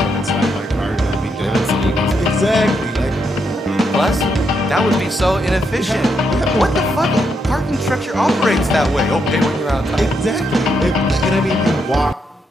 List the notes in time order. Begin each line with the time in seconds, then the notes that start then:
Already playing: G1 D4 G4 A#4 G5
0.00 G3 A#3 D4 G4
0.28 G1 G3 A#3 D4 G4
0.42 snare, open hi-hat
0.56 muted clean electric guitar stroke
0.70 D1, kick
0.97 C1 D#4 C5, kick, open hi-hat
1.13 muted clean electric guitar stroke
1.41 C2
1.55 muted clean electric guitar stroke, snare, open hi-hat
1.69 G2 C3 G3 D#4
1.83 G1, kick
1.97 G2 C3 G3 D#4
2.11 C1, muted clean electric guitar stroke, kick, open hi-hat
2.26 G2 C3 G3 D#4
2.54 C1 G2 C3 G3 D#4
2.67 snare, open hi-hat
2.82 muted clean electric guitar stroke
2.95 G1 D4 A#4 G5, kick
3.10 snare
3.23 G1, open hi-hat
3.37 muted clean electric guitar stroke
3.66 G2
3.79 muted clean electric guitar stroke, snare, open hi-hat
3.94 G3 A#3 D4 G4
4.07 D1, kick
4.21 G3 A#3 D4 G4
4.35 G1, muted clean electric guitar stroke, kick, open hi-hat
4.49 G3 A#3 D4 G4
4.77 G1 G3 A#3 D4 G4
4.91 snare, open hi-hat
5.05 muted clean electric guitar stroke
5.19 D1, kick
5.47 C1 D#4 C5, kick, open hi-hat
5.63 muted clean electric guitar stroke
5.89 C2
6.04 muted clean electric guitar stroke, snare, open hi-hat
6.19 G2 C3 G3 D#4
6.32 G1, kick
6.46 G2 C3 G3 D#4, snare
6.61 C1, muted clean electric guitar stroke, kick, open hi-hat
6.76 G2 C3 G3 D#4
7.01 C1 G2 C3 G3 D#4
7.17 snare, open hi-hat
7.31 muted clean electric guitar stroke
7.45 G1 D4 G4 A#4, kick
7.72 G1, open hi-hat
7.88 muted clean electric guitar stroke
8.14 G2
8.29 muted clean electric guitar stroke, snare, open hi-hat
8.42 G3 A#3 D4 G4
8.57 D1, kick
8.70 G3 A#3 D4 G4, snare
8.85 G1, muted clean electric guitar stroke, kick, open hi-hat
8.99 G3 A#3 D4 G4
9.26 G1 G3 A#3 D4 G4
9.41 snare, open hi-hat
9.55 muted clean electric guitar stroke
9.69 D1, kick
9.84 snare
9.95 C1 D#4 C5 G5, kick, open hi-hat
10.11 muted clean electric guitar stroke
10.40 C2
10.52 muted clean electric guitar stroke, snare, open hi-hat
10.66 G2 C3 G3 D#4
10.82 G1, kick
10.95 G2 C3 G3 D#4
11.09 C1, muted clean electric guitar stroke, kick, open hi-hat
11.23 G2 C3 G3 D#4
11.50 F1 G2 C3 G3 D#4
11.66 snare, open hi-hat
11.79 muted clean electric guitar stroke
11.93 G1 D4 G4 A#4, kick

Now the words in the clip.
fucking slide my card and it'll be done. Salinas. Exactly. Like, what the hell? Plus, that would be so inefficient. you have to- what the fuck? Parking structure operates that way. Oh, pay when you're on time. Exactly. If, and I mean, you walk